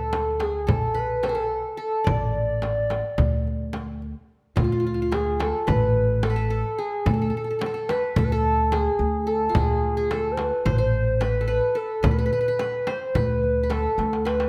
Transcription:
0.00 0.68 D2 medium
0.00 0.43 A4 medium
0.00 0.46 A4 medium
0.00 0.66 B4 medium
0.13 darbuka tek medium
0.13 frame drum medium
0.40 0.73 G#4 medium
0.40 0.72 G#4 medium
0.40 darbuka tek medium
0.40 frame drum medium
0.67 1.62 B1 medium
0.67 1.22 A4 medium
0.67 1.00 A4 medium
0.67 frame drum medium
0.67 darbuka dum medium
0.94 2.03 B4 medium
0.94 1.27 B4 medium
1.23 1.34 A4 medium
1.23 1.80 A4 medium
1.23 darbuka tek medium
1.23 frame drum medium
1.29 1.41 G#4 medium
1.35 1.77 A4 medium
1.77 2.94 A4 medium
1.77 2.10 A4 medium
2.04 3.01 A1 medium
2.04 3.96 D5 medium
2.04 4.02 D5 loud
2.04 frame drum medium
2.04 darbuka dum medium
2.21 darbuka ka soft
2.36 darbuka ka soft
2.62 darbuka tek medium
2.62 frame drum medium
2.90 darbuka tek medium
2.90 frame drum medium
3.18 4.12 D2 medium
3.18 frame drum medium
3.18 darbuka dum medium
3.47 darbuka ka soft
3.73 darbuka tek medium
3.73 frame drum medium
4.02 darbuka ka soft
4.56 5.51 D2 medium
4.56 4.64 F4 medium
4.56 5.15 F4 medium
4.56 frame drum medium
4.56 darbuka dum loud
4.64 4.72 F4 soft
4.71 4.79 F4 medium
4.71 darbuka ka soft
4.80 4.86 F4 soft
4.87 4.94 F4 medium
4.94 5.02 F4 soft
5.02 6.36 F4 medium
5.12 5.46 G#4 medium
5.12 5.44 G#4 medium
5.12 darbuka tek medium
5.12 frame drum medium
5.40 6.22 A4 medium
5.40 5.70 A4 medium
5.40 darbuka tek medium
5.40 frame drum medium
5.67 6.62 A1 medium
5.67 6.29 B4 medium
5.67 6.25 B4 medium
5.67 frame drum medium
5.67 darbuka dum medium
6.23 6.36 A4 medium
6.23 6.50 A4 medium
6.23 darbuka tek medium
6.23 frame drum medium
6.30 7.39 B4 medium
6.36 6.50 A4 medium
6.50 6.84 A4 medium
6.50 6.80 A4 medium
6.50 darbuka ka soft
6.78 7.08 G#4 medium
6.78 7.12 G#4 medium
7.06 7.29 D2 medium
7.06 7.90 A4 medium
7.06 7.13 A4 medium
7.06 frame drum medium
7.06 darbuka dum medium
7.14 7.21 A4 soft
7.21 7.29 A4 medium
7.21 darbuka ka soft
7.30 7.37 A4 soft
7.37 7.44 A4 soft
7.44 7.50 A4 soft
7.51 7.59 A4 soft
7.59 7.66 A4 soft
7.59 darbuka tek medium
7.59 frame drum medium
7.66 7.74 A4 medium
7.74 8.18 A4 medium
7.89 8.16 B4 medium
7.89 8.99 B4 medium
7.89 darbuka tek medium
7.89 frame drum medium
8.16 8.87 D2 medium
8.16 8.25 A4 medium
8.16 8.32 A4 medium
8.16 frame drum medium
8.16 darbuka dum medium
8.24 8.33 B4 medium
8.32 8.75 A4 medium
8.32 8.78 A4 medium
8.72 9.33 G#4 medium
8.72 9.30 G#4 loud
8.72 darbuka tek medium
8.72 frame drum medium
8.99 9.46 D2 medium
8.99 darbuka ka soft
9.27 9.62 A4 medium
9.27 9.57 A4 medium
9.49 10.83 F4 medium
9.55 10.49 D2 medium
9.55 10.12 G#4 loud
9.55 9.97 G#4 medium
9.55 frame drum loud
9.55 darbuka dum medium
9.69 darbuka ka soft
9.97 10.17 G#4 medium
10.10 10.33 A4 medium
10.10 11.28 A4 medium
10.10 darbuka tek medium
10.10 frame drum medium
10.32 10.40 C5 medium
10.37 10.67 B4 medium
10.37 darbuka tek medium
10.37 frame drum medium
10.65 11.59 A1 medium
10.65 10.78 C5 medium
10.65 10.73 C5 loud
10.65 frame drum medium
10.65 darbuka dum medium
10.72 10.81 B4 medium
10.78 11.27 C5 medium
10.78 11.22 C5 loud
11.20 11.48 B4 medium
11.20 11.47 B4 medium
11.20 darbuka tek medium
11.20 frame drum medium
11.41 11.75 A4 medium
11.48 12.02 B4 medium
11.48 11.78 B4 loud
11.48 darbuka ka soft
11.75 12.92 A4 medium
11.75 12.06 A4 medium
12.03 12.27 D2 medium
12.03 12.11 B4 medium
12.03 12.89 B4 loud
12.03 frame drum medium
12.03 darbuka dum loud
12.11 12.18 B4 medium
12.19 12.25 B4 medium
12.19 darbuka ka soft
12.26 12.32 B4 medium
12.32 12.40 B4 medium
12.32 darbuka ka soft
12.41 12.48 B4 medium
12.48 12.59 B4 medium
12.59 12.93 B4 medium
12.59 darbuka tek medium
12.59 frame drum medium
12.87 13.21 C5 medium
12.87 13.17 C5 medium
12.87 darbuka tek medium
12.87 frame drum medium
13.15 13.85 D2 medium
13.15 13.63 B4 medium
13.15 13.72 B4 loud
13.15 darbuka dum medium
13.15 frame drum medium
13.43 darbuka ka soft
13.63 14.25 B4 medium
13.70 14.49 A4 medium
13.70 14.28 A4 loud
13.70 darbuka tek medium
13.70 frame drum medium
13.98 14.45 D2 medium
13.98 darbuka tek medium
14.13 darbuka ka medium
14.25 14.49 B4 medium
14.25 darbuka tek medium
14.40 darbuka ka medium

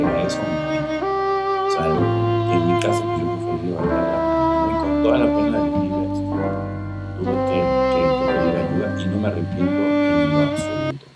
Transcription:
0.03 1.91 C2 medium
0.03 1.95 D#3 soft
0.03 1.95 A#3 soft
0.03 1.95 C4 soft
0.03 1.97 G4 medium
0.03 1.96 D5 soft
0.07 1.04 D#4 medium
1.02 2.00 G4 medium
1.92 3.80 A1 medium
1.92 3.77 F3 soft
1.92 3.80 A3 soft
1.97 3.82 C4 soft
1.97 3.86 C#4 soft
1.97 3.69 F4 medium
2.02 3.88 G4 soft
3.79 5.70 F3 soft
3.79 5.71 A3 soft
3.84 5.68 D2 medium
3.84 5.73 C4 soft
3.84 5.74 D4 soft
3.90 4.85 E4 medium
3.90 5.76 E4 soft
4.84 6.70 D4 medium
5.75 7.59 G1 medium
6.32 7.59 D#3 soft
6.32 7.60 G3 soft
6.37 7.63 D4 soft
6.37 7.62 B4 soft
6.43 7.65 F4 soft
7.25 7.35 B3 medium
7.33 9.21 C4 medium
7.62 8.52 C2 medium
8.27 10.91 D#3 soft
8.27 10.91 A#3 soft
8.27 10.91 C4 soft
8.27 10.91 G4 soft
8.27 10.91 D5 soft
8.57 9.46 G2 medium
9.52 10.91 G1 medium
9.60 10.54 D4 medium
10.53 10.91 D#4 medium

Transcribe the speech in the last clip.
era eso o morir, ¿sale? Y en mi caso, pues yo preferí levantar la mano, ¿no? Y con toda la pena del universo, ¿no? Tuve que, que, pedir ayuda y no me arrepiento en lo absoluto,